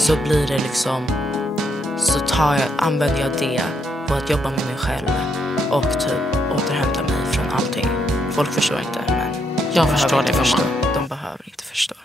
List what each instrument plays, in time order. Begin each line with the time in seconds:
Already playing: grand piano D3 A3 B3 C#4 A4 B4
0.08 baritone saxophone B2, kick, closed hi-hat
0.33 baritone saxophone B2, kick, closed hi-hat
0.58 baritone saxophone B2, snare, closed hi-hat
0.83 baritone saxophone B2, closed hi-hat
1.08 baritone saxophone C#3, grand piano E3 G#3 B3 D#4 G#4, kick, closed hi-hat
1.34 grand piano G#3 G#4, closed hi-hat
1.58 baritone saxophone C#3, snare, closed hi-hat
1.71 snare
1.83 baritone saxophone E3, grand piano E3 B3 D#4 B4, closed hi-hat
2.08 baritone saxophone C#3, grand piano C#4 C#5, kick, closed hi-hat
2.33 baritone saxophone C#3, grand piano C#4 C#5, kick, closed hi-hat
2.58 baritone saxophone C#3, snare, closed hi-hat
2.82 grand piano B3 B4, closed hi-hat
3.07 baritone saxophone C#3, grand piano E4 E5, kick, closed hi-hat
3.33 grand piano E3 B3 D#5, closed hi-hat
3.58 baritone saxophone C#3, snare, closed hi-hat
3.83 baritone saxophone E3, closed hi-hat
4.08 baritone saxophone C#3, kick, closed hi-hat
4.33 baritone saxophone C#3, kick, closed hi-hat
4.58 baritone saxophone C#3, snare, closed hi-hat
4.83 baritone saxophone E2, kick, closed hi-hat
5.06 baritone saxophone F#2, grand piano C#3 F#3 A#3 F#4 F#5, string section C#3 F#3 A#3 F#4, kick, crash
5.33 baritone saxophone F#2, closed hi-hat
5.57 grand piano E4 E5, snare, closed hi-hat
5.82 baritone saxophone F#2, grand piano D#4 D#5, kick, closed hi-hat
6.08 baritone saxophone F#2, closed hi-hat
6.32 baritone saxophone F#2, grand piano C#4 C#5, kick, closed hi-hat
6.57 baritone saxophone F#2, grand piano A#3 A#4, snare, closed hi-hat
6.82 baritone saxophone E2, grand piano C#4 C#5, kick, closed hi-hat
7.08 baritone saxophone F#2, grand piano C#3 F#3 A#3, kick, closed hi-hat
7.33 baritone saxophone F#2, kick, closed hi-hat
7.57 grand piano B3 B4, snare, closed hi-hat
7.82 baritone saxophone F#2, grand piano A#3 A#4, kick, closed hi-hat
8.09 baritone saxophone F#2, kick, closed hi-hat
8.33 baritone saxophone F#2, closed hi-hat
8.58 baritone saxophone F#2, snare, closed hi-hat
8.83 baritone saxophone A#2, closed hi-hat
9.08 baritone saxophone B2, grand piano D#3 F#3 B3 F#4 F#5, string section D#3 B3 F#4, kick, closed hi-hat
9.34 closed hi-hat
9.58 grand piano E4 E5, snare, closed hi-hat
9.71 snare
9.83 baritone saxophone B2, grand piano D#4 D#5, kick, closed hi-hat
10.08 baritone saxophone B2, closed hi-hat
10.33 baritone saxophone B2, grand piano C#4 C#5, kick, closed hi-hat
10.58 baritone saxophone B2, grand piano B3 B4, snare, closed hi-hat
10.83 baritone saxophone A2, grand piano C#4 C#5, kick, closed hi-hat